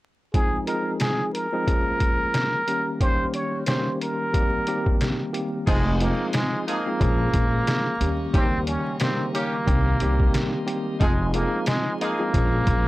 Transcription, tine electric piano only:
0.34 F3 G#3 C4 D#4 G#4
0.67 F3 G#3 C4 D#4 G#4
1.52 F3 G#3 C4 D#4 G#4
1.66 F3 G#3 A#3 C#4 G#4
2.67 D#3 G3 A#3 C#4 G4
3.00 D#3 G3 A#3 C#4 G4
3.67 D#3 G3 A#3 C#4 G4
4.33 D#3 G3 A#3 C4 G4
4.67 D#3 G3 A#3 C4 G4
5.32 D#3 G3 A#3 C4 G4
5.67 F3 G#3 C4 D#4 G#4
6.00 F3 G#3 C4 D#4 G#4
6.86 F3 G#3 C4 D#4 G#4
7.00 F3 G#3 A#3 C#4 G#4
8.00 D#3 G3 A#3 C#4 G4
8.34 C#3 D#3 G3 A#3 G4
9.00 C#3 D#3 G3 A#3 G4
9.66 D#3 G3 A#3 C4 G4
10.01 D#3 G3 A#3 C4 G4
10.66 D#3 G3 A#3 C4 G4
11.00 F3 G#3 C4 D#4 G#4
11.34 F3 G#3 C4 D#4 G#4
12.19 F3 G#3 C4 D#4 G#4
12.33 F3 G#3 A#3 C#4 G#4

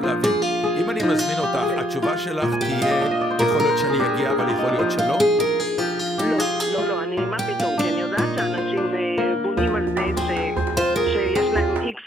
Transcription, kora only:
Already playing: A#3 D4 A#4
0.03 F3 C5
0.24 D5
0.64 G#4
1.03 F3
1.43 G4
1.63 G#4
2.03 F4
2.42 A#2
2.52 G#5
2.62 G5
2.72 F5
2.82 D#5
2.91 D5
3.01 D4 F5
3.11 D#5
3.21 D5
3.31 C5
3.40 A#2 A#4
3.50 G#4
3.60 A#4
3.70 C5
3.80 A#4
3.90 G#4
4.00 D4 G4
4.09 G#4
4.20 A#4
4.30 G#4
4.39 A#3 G4
4.49 F4
4.58 D#4
4.69 D4
4.79 F3 C5
5.39 G#4
5.78 F3
6.18 G4
6.38 G#4
6.78 F4
7.17 A#2 F5
7.38 G5
7.78 D4
8.17 A#2
8.58 C5
8.77 D4
9.18 A#3 A#4
9.57 F3
9.97 D5
10.17 C4
10.57 C5
10.77 F4
10.97 G#4
11.37 C4
11.57 F4

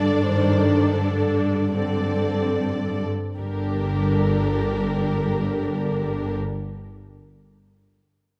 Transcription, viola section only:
Already playing: D3 D4
0.27 D#3
0.98 D3
1.75 D3 C4
3.38 D3 D4

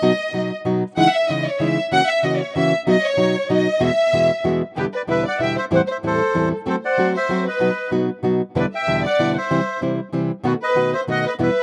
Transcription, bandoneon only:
4.78 G4 B4
4.96 B4 D5
5.11 B4 E5
5.28 D5 F#5
5.42 E5 G5
5.58 C5 E5
5.75 C5 F#5
5.91 C5 E5
6.07 A4 C5
6.69 A4 C5
6.85 D5 F#5
7.17 C5 E5
7.48 B4 D#5
8.60 B4 D5
8.75 E5 G5
9.05 D5 F#5
9.37 C5 E5
10.46 F#4 B4
10.62 B4 D#5
10.94 C5 E5
11.11 D#5 F#5
11.27 B4 D#5
11.43 B4 E5

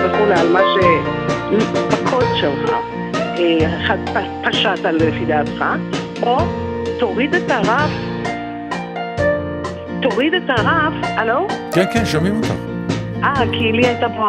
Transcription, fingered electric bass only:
Already playing: F2
0.82 A#1
2.21 A#1
3.60 F1
5.00 A#1
6.39 F1
7.78 A#1
9.18 F1
10.57 A#1
11.96 F1
12.42 A#1
12.88 A1
13.35 G1

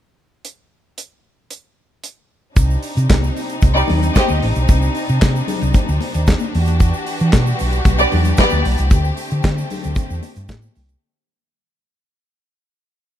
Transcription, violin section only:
3.75 G3 D#4 D5
4.16 C4 G4 D#5
7.99 B3 G4 D5
8.39 B3 G4 D5

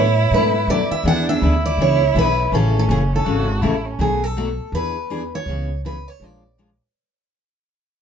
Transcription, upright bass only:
Already playing: A2
0.31 G#2
0.67 F#2
0.91 muted upright bass stroke
1.04 E2
1.42 D2
1.78 C#2
2.15 B1
2.52 A1
2.89 F#1
3.26 G#1
3.62 A1
3.99 B1
4.72 E2
5.46 C#2
6.20 A#1

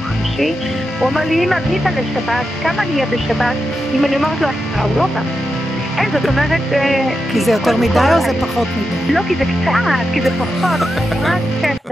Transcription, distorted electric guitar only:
0.09 A2 E3 A3 C4 E4
0.61 A2 E3 A3 C4 E4
0.87 A2 E3 A3 C4 E4
1.13 A2 E3 A3 C4 E4
1.64 D3 A3 D4 F4
2.16 D3 A3 D4 F4
2.42 D3 A3 D4 F4
2.68 D3 A3 D4 F4
3.19 D3 A3 D4 F4
3.71 D3 A3 D4 F4
3.97 D3 A3 D4 F4
4.22 D3 A3 D4 F4
4.74 C3 E3 G3 C4 E4
5.26 C3 E3 G3 C4 E4
5.52 C3 E3 G3 C4 E4
5.78 C3 E3 G3 C4 E4
6.29 C3 E3 G3 C4 E4
6.81 C3 E3 G3 C4 E4
7.07 C3 E3 G3 C4 E4
7.33 C3 E3 G3 C4 E4
7.85 F3 A3 C4 F4
8.38 F3 A3 C4 F4
8.63 F3 A3 C4 F4
8.89 F3 A3 C4 F4
9.41 F3 A3 C4 F4
9.94 F3 A3 C4 F4
10.20 F3 A3 C4 F4
10.46 F3 A3 C4 F4
10.98 A2 E3 A3 C4 E4
11.50 A2 E3 A3 C4 E4

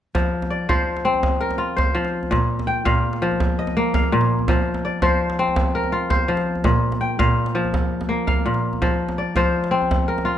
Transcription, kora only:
0.15 F3
0.50 D5
0.69 F3 C5
1.05 C4
1.41 A#4
1.58 F4
1.77 C5
1.95 F3
2.31 A#2
2.67 G5
2.85 A#2 F5
3.22 F3
3.59 D#5
3.77 A#3
3.95 F5
4.12 A#2
4.49 F3
4.85 D5
5.02 F3 C5
5.39 C4
5.75 A#4
5.92 F4
6.10 C5
6.28 F3
6.64 A#2
7.01 G5
7.19 A#2 F5
7.55 F3
8.09 A#3
8.27 F5
8.46 A#2
8.82 F3
9.18 D5
9.36 F3 C5
9.71 C4
10.08 A#4
10.25 F4

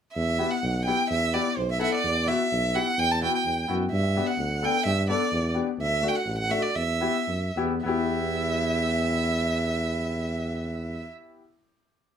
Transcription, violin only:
0.14 E5
0.51 F#5
0.85 G5
1.10 E5
1.34 D5
1.57 C5
1.71 E5
1.80 E5 F#5
1.95 D5
2.28 E5
2.75 F#5
2.99 G5
3.11 A5
3.23 G5
3.35 G5
3.91 E5
4.27 F#5
4.65 G5
4.86 E5
5.10 D5
5.82 E5
6.08 G5
6.15 F#5
6.38 F#5
6.51 E5
6.62 D5
6.75 E5
7.85 E5

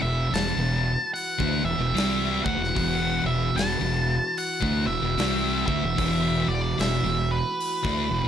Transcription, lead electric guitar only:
0.02 E5
0.34 A5
1.14 F#5
1.65 E5
2.44 F#5
3.26 E5
3.56 A5
4.38 F#5
4.87 E5
5.67 E5
6.48 D5
6.80 E5
7.31 B4

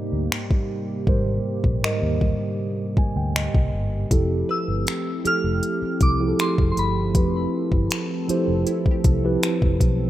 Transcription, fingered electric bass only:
0.12 D2
1.07 G#1
1.64 A#1
1.83 muted fingered electric bass stroke
2.02 D#2
2.97 muted fingered electric bass stroke
3.16 D2
3.54 C2
3.73 G1
4.11 F1
4.68 G1
5.25 muted fingered electric bass stroke
5.44 F1
5.82 muted fingered electric bass stroke
6.01 C2
6.58 F1
6.77 G1
7.15 F1
7.72 G1
8.29 muted fingered electric bass stroke
8.48 F1
8.86 muted fingered electric bass stroke
9.04 C2
9.62 F1
9.80 B1

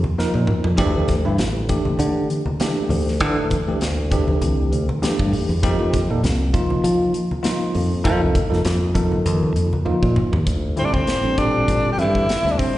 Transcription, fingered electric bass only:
0.18 muted fingered electric bass stroke
0.35 A#2
0.65 F2
0.78 D2
0.95 D2
1.25 G2
1.39 A1
1.99 D3
2.90 D2
3.21 D3
3.37 A1
3.67 D2
3.81 D2
4.42 C2
4.72 D2
5.02 muted fingered electric bass stroke
5.20 G2
5.49 E2
5.63 F2
5.79 F2
6.10 A#2
6.23 C2
6.84 F3
7.75 F2
8.05 F3
8.21 C2
8.52 F2
8.65 F2
9.26 D#2
9.56 F2
9.87 muted fingered electric bass stroke
10.02 A#2
10.32 D#2
10.47 D2
10.94 D2
11.07 muted fingered electric bass stroke
11.23 A1
11.68 A1
11.84 muted fingered electric bass stroke
11.98 G2
12.45 D2

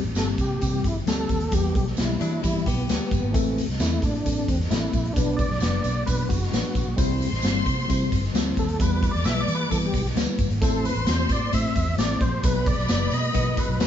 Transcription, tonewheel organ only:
0.18 A4
0.41 G4
0.87 E4
1.08 A4
1.54 G4
1.76 G4
2.00 E4
2.45 E4
2.67 B3
3.81 E4
4.03 D4
4.48 C4
4.71 E4
5.14 D4
5.37 D5
5.61 D5
6.06 B4
6.29 F#4
8.59 A4
8.82 B4
9.11 D5
9.25 E5
9.41 D5
9.55 B4
9.71 A4
9.86 G4
10.61 A4
10.86 B4
11.10 C5
11.32 D5
11.54 E5
11.99 D5
12.21 C5
12.45 B4
12.67 D5
13.13 D#5
13.59 B4
13.82 B4

